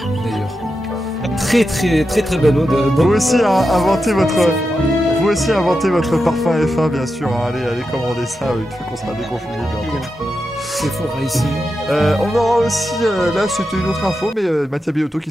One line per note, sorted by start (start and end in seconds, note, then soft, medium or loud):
0.01 0.49 G1 medium
0.01 0.48 G2 medium
0.01 0.17 B3 medium
0.01 0.17 B4 medium
0.01 0.16 B5 medium
0.17 0.24 A3 medium
0.17 0.31 A4 medium
0.17 0.31 A5 medium
0.31 0.40 F#3 medium
0.31 0.46 F#4 medium
0.31 0.54 B4 soft
0.31 0.54 D5 soft
0.31 0.46 F#5 medium
0.31 0.53 G5 soft
0.45 0.54 G3 medium
0.45 0.60 G4 medium
0.45 0.61 G5 medium
0.59 1.08 D2 medium
0.59 1.20 A3 medium
0.59 1.19 A4 medium
0.59 1.17 A5 medium
0.91 1.13 B4 medium
0.91 1.13 D5 medium
0.91 1.13 G5 medium
1.19 1.67 B1 medium
1.19 1.67 B2 medium
1.19 1.79 G3 medium
1.19 1.79 G4 medium
1.19 1.76 G5 medium
1.49 1.72 B4 medium
1.49 1.72 D5 medium
1.49 1.72 G5 medium
1.79 2.26 B1 medium
1.79 2.26 B2 medium
1.79 2.38 F#3 medium
1.79 2.37 F#4 medium
1.79 2.35 F#5 medium
2.10 2.32 B4 medium
2.10 2.32 D5 medium
2.10 2.32 G5 medium
2.36 2.86 B1 medium
2.36 2.86 B2 medium
2.36 2.69 D#4 loud
2.36 2.44 D#5 medium
2.36 2.66 D#6 medium
2.68 2.99 C#4 medium
2.68 2.91 B4 medium
2.68 2.98 C#5 medium
2.68 2.91 D#5 medium
2.68 2.91 F#5 medium
2.68 2.96 C#6 medium
2.98 3.45 F#1 medium
2.98 3.45 F#2 medium
2.98 3.58 B3 medium
2.98 3.57 B4 medium
2.98 3.54 B5 medium
3.28 3.51 B4 medium
3.28 3.50 D#5 medium
3.28 3.51 F#5 medium
3.57 4.05 B1 medium
3.57 4.05 B2 medium
3.57 3.88 D#4 loud
3.57 3.65 D#5 medium
3.57 3.85 D#6 medium
3.87 4.19 E4 loud
3.87 4.10 A4 medium
3.87 4.10 B4 medium
3.87 3.95 E5 medium
3.87 4.10 F#5 medium
3.87 4.15 E6 medium
4.17 4.65 F#1 medium
4.17 4.66 F#2 medium
4.17 4.77 D#4 loud
4.17 4.77 D#5 loud
4.17 4.74 D#6 medium
4.47 4.70 A4 medium
4.47 4.70 B4 medium
4.47 4.70 F#5 medium
4.77 5.25 C#2 medium
4.77 5.25 C#3 loud
4.77 5.22 E4 loud
4.77 5.37 E5 medium
4.77 5.34 E6 medium
5.07 5.30 G#4 medium
5.07 5.30 B4 medium
5.37 5.86 C#2 medium
5.37 5.87 C#3 medium
5.37 5.53 D#4 medium
5.37 5.68 D#5 medium
5.37 5.66 D#6 medium
5.68 5.99 C#4 medium
5.68 5.92 A#4 medium
5.68 5.77 C#5 medium
5.68 5.92 E5 medium
5.68 5.97 C#6 medium
5.98 6.48 D#2 medium
5.98 6.48 D#3 medium
5.98 6.90 A#3 medium
5.98 6.90 A#4 medium
5.98 6.89 A#5 medium
6.30 6.54 G#4 medium
6.30 6.53 A#4 medium
6.30 6.53 D#5 medium
6.61 7.10 D#2 medium
6.61 7.10 D#3 medium
6.61 6.76 G4 medium
6.92 7.15 G4 medium
6.92 7.15 A#4 medium
6.92 7.06 A#4 medium
6.92 7.16 D#5 medium
7.23 7.71 G#1 medium
7.23 7.71 G#2 medium
7.23 7.32 F#4 medium
7.23 8.39 D#5 medium
7.23 7.51 F#5 medium
7.53 7.62 G#4 soft
7.53 7.81 G#5 soft
7.53 7.84 G#5 medium
7.83 8.30 D#2 medium
7.83 8.42 A#4 medium
7.83 8.39 A#5 medium
7.83 8.43 A#5 medium
8.42 8.90 G#1 medium
8.42 8.90 G#2 medium
8.42 8.51 G#4 medium
8.42 9.01 B4 medium
8.42 8.50 G#5 medium
8.42 8.70 G#5 medium
8.72 9.02 F#4 medium
8.72 9.01 F#5 medium
8.72 9.00 F#5 medium
9.01 9.50 G#1 medium
9.01 9.49 G#2 medium
9.01 9.32 E4 medium
9.01 9.61 C#5 medium
9.01 9.31 E5 medium
9.01 9.30 E5 medium
9.30 9.47 F#4 medium
9.30 9.45 F#5 medium
9.30 9.38 F#5 medium
9.46 9.62 G#4 medium
9.46 9.60 G#5 medium
9.46 9.61 G#5 medium
9.60 10.08 D#2 medium
9.60 10.09 D#2 medium
9.60 9.69 A#4 medium
9.60 10.19 D#5 medium
9.60 9.88 A#5 medium
9.60 9.91 A#5 medium
9.89 9.98 B4 medium
9.89 10.04 B5 medium
9.89 9.96 B5 medium
10.05 10.12 D#5 medium
10.05 10.19 D#6 medium
10.05 10.11 D#6 medium
10.19 10.68 A#1 medium
10.19 10.68 A#2 medium
10.19 10.28 A#4 medium
10.19 10.79 C#5 medium
10.19 10.78 C#6 medium
10.19 10.75 C#6 medium
10.50 10.79 C#5 medium
10.79 11.26 G#1 medium
10.79 11.27 G#2 medium
10.79 11.09 B4 medium
10.79 12.57 D#5 medium
10.79 11.07 B5 medium
10.79 10.88 B5 medium
11.09 11.38 A#4 medium
11.09 11.37 A#5 medium
11.09 11.17 A#5 medium
11.39 11.86 D#2 medium
11.39 11.97 G#4 medium
11.39 11.97 G#5 medium
11.39 11.94 G#5 medium
11.98 12.45 G1 medium
11.98 12.46 G2 medium
11.98 12.27 G4 medium
11.98 12.28 G5 medium
11.98 12.26 G5 medium
12.28 12.57 G#4 medium
12.28 12.36 G#5 medium
12.28 12.56 G#5 medium
12.57 13.05 G1 medium
12.57 13.06 G2 medium
12.57 13.16 A#4 medium
12.57 13.75 D#5 medium
12.57 13.16 A#5 medium
12.57 13.14 A#5 medium
13.17 13.65 G#1 medium
13.17 13.65 G#2 medium
13.17 13.46 B4 medium
13.17 13.46 B5 medium
13.17 13.47 B5 medium
13.47 13.55 C#5 medium
13.47 13.77 C#6 medium
13.47 13.76 C#6 medium
13.77 14.24 D#2 medium
13.77 14.25 D#2 medium
13.77 14.33 B4 medium
13.77 14.33 D#5 medium
13.77 14.33 D#6 medium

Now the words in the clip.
d'ailleurs. Très très très très belle odeur. Vous aussi, hein, inventez votre-. Vous aussi inventez votre parfum F1, bien sûr. hein. Allez, allez commander ça euh, une fois qu'on sera déconfiné, bien entendu. Sephora Racing. Euh, on aura aussi, euh, là c'était une autre info, mais euh, Mattia Binotto qui